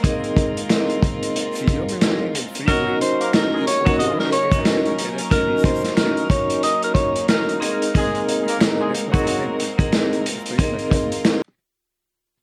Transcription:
Already playing: string section G#3 A#3 C4 F4 A#4
0.03 vibraphone C4 D#4 G#4 A#4 D#5, kick, closed hi-hat
0.24 closed hi-hat
0.36 kick, closed hi-hat
0.57 closed hi-hat
0.69 finger snap, snare, closed hi-hat
0.90 closed hi-hat
1.02 kick, closed hi-hat
1.23 closed hi-hat
1.36 closed hi-hat
1.55 closed hi-hat
1.68 kick, closed hi-hat
1.89 closed hi-hat
2.01 finger snap, snare, closed hi-hat
2.35 closed hi-hat
2.55 closed hi-hat
2.66 string section F#3 A#3 C#4 D#4 A#4, horn section F#3 F#4, vibraphone C#4 D#4 F#4 A#4 D#5, tenor saxophone A#4, kick, closed hi-hat
3.01 tenor saxophone C5, closed hi-hat
3.20 horn section A#3 A#4, closed hi-hat
3.33 tenor saxophone A#4, finger snap, snare, closed hi-hat
3.53 horn section G#3 G#4
3.67 tenor saxophone C#5, closed hi-hat
3.85 horn section F#3 F#4, vibraphone C#4 D#4 F#4 A#4 D#5, kick, closed hi-hat
3.99 tenor saxophone D#5, closed hi-hat
4.19 tenor saxophone A#4, snare
4.32 tenor saxophone C#5, closed hi-hat
4.51 vibraphone C#4 D#4 F#4 A#4 D#5, kick, closed hi-hat
4.65 finger snap, snare, closed hi-hat
4.85 closed hi-hat
4.99 closed hi-hat
5.18 closed hi-hat
5.30 vibraphone C#4 D#4 F#4 A#4 D#5, tenor saxophone A#4, kick, closed hi-hat
5.64 tenor saxophone C5, kick, closed hi-hat
5.84 snare, closed hi-hat
5.97 tenor saxophone A#4, finger snap, snare, closed hi-hat
6.17 closed hi-hat
6.30 tenor saxophone C#5, kick, closed hi-hat
6.50 closed hi-hat
6.63 tenor saxophone D#5, closed hi-hat
6.83 tenor saxophone A#4, closed hi-hat
6.94 tenor saxophone C#5, kick, closed hi-hat
7.16 closed hi-hat
7.28 tenor saxophone A#4, finger snap, snare, closed hi-hat
7.49 closed hi-hat
7.60 string section G#3 C4 A#4, vibraphone C4 D#4 G#4 A#4 D#5, closed hi-hat
7.82 closed hi-hat
7.94 horn section G#3 G#4, vibraphone C4 D#4 G#4 A#4 D#5, kick, closed hi-hat
8.15 closed hi-hat
8.29 closed hi-hat
8.47 horn section A#3 A#4, closed hi-hat
8.61 finger snap, snare, closed hi-hat
8.80 horn section G#3 G#4
8.95 closed hi-hat
9.12 horn section F#3 F#4, vibraphone C4 D#4 G#4 A#4 D#5, kick, closed hi-hat
9.27 closed hi-hat
9.60 closed hi-hat
9.78 vibraphone C4 D#4 G#4 A#4 D#5, kick, closed hi-hat
9.92 finger snap, snare, closed hi-hat
10.13 closed hi-hat
10.24 string section F4, closed hi-hat
10.46 closed hi-hat
10.58 vibraphone C4 D#4 G#4 A#4 D#5, kick, closed hi-hat
10.79 closed hi-hat
10.91 kick, closed hi-hat
11.12 closed hi-hat
11.25 finger snap, snare, closed hi-hat

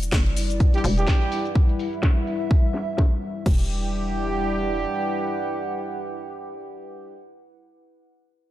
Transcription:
Already playing: fm bass E1, analog synth pad G3 E4 D5, ambient pad E4
0.03 closed hi-hat, cabasa
0.12 fm bass F#1, ambient pad B4, kick, snare, closed hi-hat, cabasa
0.26 closed hi-hat
0.37 open hi-hat, cabasa
0.50 closed hi-hat, cabasa
0.60 kick, closed hi-hat, cabasa
0.74 horn section G3 D4 E4 G4, closed hi-hat
0.79 ambient pad F#5
0.84 fm bass E1, open hi-hat, cabasa
0.98 horn section G3 D4 E4 G4, closed hi-hat, cabasa
1.07 kick, snare, closed hi-hat, cabasa
1.22 closed hi-hat
1.32 open hi-hat, cabasa
1.45 closed hi-hat, cabasa
1.56 analog synth pad E5, kick, closed hi-hat, cabasa
1.69 closed hi-hat
1.79 open hi-hat, cabasa
1.93 closed hi-hat, cabasa
2.03 kick, snare
2.17 closed hi-hat
2.27 open hi-hat, cabasa
2.41 closed hi-hat, cabasa
2.51 kick
2.64 closed hi-hat
2.74 snare, open hi-hat, cabasa
2.88 closed hi-hat, cabasa
2.98 kick, snare
3.12 closed hi-hat
3.22 open hi-hat, cabasa
3.36 closed hi-hat
3.46 fm bass E1, horn section G3 D4 E4 G4, analog synth pad G3 E4 D5, ambient pad E4, kick, crash
3.54 ambient pad B4
3.62 ambient pad F#5

